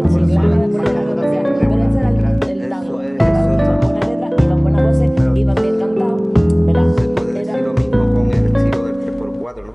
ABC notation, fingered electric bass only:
X:1
M:4/4
L:1/16
Q:"Swing 16ths" 1/4=76
K:Ddor
V:1 name="Fingered electric bass" clef=bass
E,,3 z4 z A,,,2 A,,,2 z4 | G,,,3 z3 D,,4 C,,2 z4 | E,,3 z4 z A,,,2 A,,,2 z4 |]